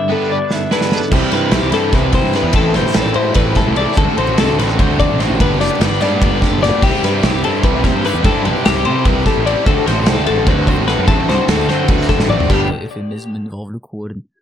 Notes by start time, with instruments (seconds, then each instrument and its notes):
Already playing: clean electric guitar G2 D3 E4 E5
0.09 overdriven electric guitar B3 D4 G4 B4, clean electric guitar B3 A4
0.30 clean electric guitar D4 D5
0.51 clean electric guitar B3 E5, snare
0.71 overdriven electric guitar B3 D4 G4 B4, clean electric guitar E4 B4, snare
0.81 snare
0.92 clean electric guitar B3 A4, snare
1.11 picked electric bass C2, overdriven electric guitar C3 E3 G3 C4 E4, clean electric guitar G4, kick, crash
1.32 picked electric bass G2, overdriven electric guitar G3 C4 E4, clean electric guitar B4, snare, ride
1.51 picked electric bass B1, overdriven electric guitar E3 G3 C4 E4, clean electric guitar G4, snare, ride
1.62 picked electric bass C2
1.71 picked electric bass G2, overdriven electric guitar G3 C4 E4, clean electric guitar A4, snare, ride
1.92 picked electric bass C2, overdriven electric guitar C3 E3 G3 C4 E4, clean electric guitar B4, kick, snare, ride
2.12 overdriven electric guitar G3 C4 E4, clean electric guitar C5, kick, snare, ride
2.23 picked electric bass G2
2.33 overdriven electric guitar E3 G3 C4 E4, clean electric guitar B4, snare, ride
2.43 picked electric bass E2
2.53 picked electric bass A1, overdriven electric guitar A2 E3 A3 C4 E4, clean electric guitar A4, kick, ride
2.74 picked electric bass G1, overdriven electric guitar A3 C4 E4, clean electric guitar C5, snare, ride
2.94 picked electric bass A1, overdriven electric guitar E3 A3 C4 E4, clean electric guitar A4, snare, ride
3.05 picked electric bass A1
3.14 picked electric bass A2, overdriven electric guitar A3 C4 E4, clean electric guitar C5, ride
3.34 picked electric bass A1, overdriven electric guitar A2 E3 A3 C4 E4, clean electric guitar B4, kick, snare, ride
3.55 overdriven electric guitar C4 E4, clean electric guitar A4, kick, snare, ride
3.59 overdriven electric guitar A3
3.67 picked electric bass C2
3.76 overdriven electric guitar E3 A3 C4 E4, clean electric guitar D5, ride
3.97 picked electric bass D2, overdriven electric guitar D3 A3 C4 F#4, clean electric guitar A4, kick, ride
4.18 picked electric bass A1, overdriven electric guitar A3 C4 F#4, clean electric guitar C5, ride
4.38 picked electric bass C2, overdriven electric guitar D3 A3 C4 F#4, clean electric guitar A4, snare, ride
4.50 picked electric bass D2
4.58 picked electric bass A1, overdriven electric guitar A3 C4 F#4, clean electric guitar B4, snare, ride
4.78 picked electric bass D2, overdriven electric guitar D3 A3 C4 F#4, clean electric guitar C5, kick, ride
4.99 overdriven electric guitar A3 C4 F#4, clean electric guitar D5, kick, ride
5.10 picked electric bass A1
5.19 overdriven electric guitar D3 A3 C4 F#4, clean electric guitar C5, snare, ride
5.30 picked electric bass A1
5.40 picked electric bass G1, overdriven electric guitar G2 D3 G3 B3 D4 G4, clean electric guitar B4, kick, ride
5.59 picked electric bass F#1, overdriven electric guitar G3 B3 D4 G4, clean electric guitar D5, snare, ride
5.80 picked electric bass G1, overdriven electric guitar G3 B3 D4 G4, clean electric guitar B4, snare, ride
5.91 picked electric bass G1
6.01 picked electric bass G2, overdriven electric guitar G3 B3 D4 G4, clean electric guitar D5, snare, ride
6.22 picked electric bass G1, overdriven electric guitar G2 D3 G3 B3 D4 G4, clean electric guitar B4, kick, ride
6.41 overdriven electric guitar G3 B3 D4 G4, clean electric guitar A4, kick, snare, ride
6.52 picked electric bass F#1
6.62 overdriven electric guitar G3 B3 D4 G4, clean electric guitar D5, snare, ride
6.82 picked electric bass C2, overdriven electric guitar C3 G3 C4 E4 G4, clean electric guitar G4, kick, crash
7.03 picked electric bass G2, overdriven electric guitar C4 E4 G4, clean electric guitar B4, snare, ride
7.23 picked electric bass B1, overdriven electric guitar G3 C4 E4 G4, clean electric guitar G4, snare, ride
7.34 picked electric bass C2
7.43 picked electric bass G2, overdriven electric guitar C4 E4 G4, clean electric guitar A4, ride
7.62 picked electric bass C2, overdriven electric guitar C3 G3 C4 E4 G4, clean electric guitar B4, kick, ride
7.84 overdriven electric guitar C4 E4 G4, clean electric guitar C5, kick, snare, ride
7.94 picked electric bass G2
8.04 overdriven electric guitar G3 C4 E4 G4, clean electric guitar B4, snare, ride
8.14 picked electric bass E2
8.24 picked electric bass G2, overdriven electric guitar C3 G3 C4 E4 G4, clean electric guitar A4, kick, ride
8.45 picked electric bass B1, overdriven electric guitar C4 E4 G4, clean electric guitar B4, ride
8.65 picked electric bass C2, overdriven electric guitar G3 C4 E4 G4, clean electric guitar G4, snare, ride
8.76 picked electric bass C2
8.85 picked electric bass C3, overdriven electric guitar C4 E4 G4, clean electric guitar C5, ride
9.05 picked electric bass C2, overdriven electric guitar C3 G3 C4 E4 G4, clean electric guitar B4, kick, ride
9.26 overdriven electric guitar C4 E4 G4, clean electric guitar A4, kick, snare, ride
9.37 picked electric bass A1
9.45 overdriven electric guitar G3 C4 E4 G4, clean electric guitar D5, ride
9.66 picked electric bass D2, overdriven electric guitar D3 A3 C4 F#4, clean electric guitar A4, kick, ride
9.86 picked electric bass A1, overdriven electric guitar A3 C4 F#4, clean electric guitar C5, snare, ride
10.06 picked electric bass C2, overdriven electric guitar D3 A3 C4 F#4, clean electric guitar A4, snare, ride
10.18 picked electric bass D2
10.26 picked electric bass A1, overdriven electric guitar A3 C4 F#4, clean electric guitar A4, ride
10.47 picked electric bass D2, overdriven electric guitar D3 A3 C4 F#4, clean electric guitar B4, kick, ride
10.67 overdriven electric guitar C4 F#4, clean electric guitar C5, kick, ride
10.71 overdriven electric guitar A3
10.78 picked electric bass A1
10.88 overdriven electric guitar D3 A3 C4 F#4, clean electric guitar B4, snare, ride
10.99 picked electric bass F#2
11.08 picked electric bass A1, overdriven electric guitar D3 A3 C4 F#4, clean electric guitar A4, kick, ride
11.28 picked electric bass C2, overdriven electric guitar A3 C4 F#4, clean electric guitar C5, snare, ride
11.48 picked electric bass D2, overdriven electric guitar D3 A3 C4 F#4, clean electric guitar A4, snare, ride
11.58 picked electric bass D2
11.68 picked electric bass D3, overdriven electric guitar A3 C4 F#4, clean electric guitar C5, snare, ride
11.88 picked electric bass D2, overdriven electric guitar D3 A3 C4 F#4, clean electric guitar B4, kick, ride
12.09 overdriven electric guitar A3 C4 F#4, clean electric guitar A4, kick, snare, ride
12.19 picked electric bass A1, snare
12.30 overdriven electric guitar D3 A3 C4 F#4, clean electric guitar D5, mid tom
12.40 floor tom
12.50 picked electric bass G1, overdriven electric guitar G2 D3 G3 B3 D4, clean electric guitar G4, kick, crash